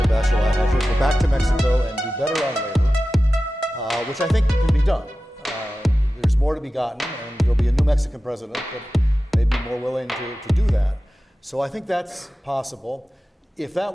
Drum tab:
CP |----x---|----x---|----x---|----x---|
BD |o-----oo|o-----o-|o-----oo|o-----o-|

CP |----x---|----x---|-x--x---|--------|
BD |o-----oo|o-----o-|o-----oo|--------|

CP |--------|
BD |--------|